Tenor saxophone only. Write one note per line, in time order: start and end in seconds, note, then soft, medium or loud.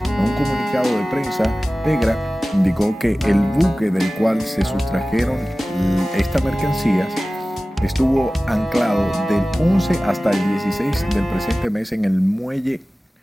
0.07 0.88 G#3 loud
0.86 1.25 F#3 medium
1.26 1.67 F#3 medium
1.66 2.96 E3 medium
3.23 3.59 C#3 medium
3.63 3.78 C#3 medium
3.95 4.04 C#3 medium
4.03 4.62 D3 medium
4.64 5.16 C#3 medium
5.22 5.63 D3 medium
5.61 6.39 F3 loud
6.41 7.22 G#3 medium
7.20 7.71 F#3 medium
7.99 9.58 E3 loud
9.56 10.36 F3 medium
10.34 10.94 G#3 medium
10.96 11.65 F3 loud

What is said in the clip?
En un comunicado de prensa, Tegra indicó que el buque del cual se sustrajeron estas mercancías estuvo anclado del 11 hasta el 16 del presente mes en el muelle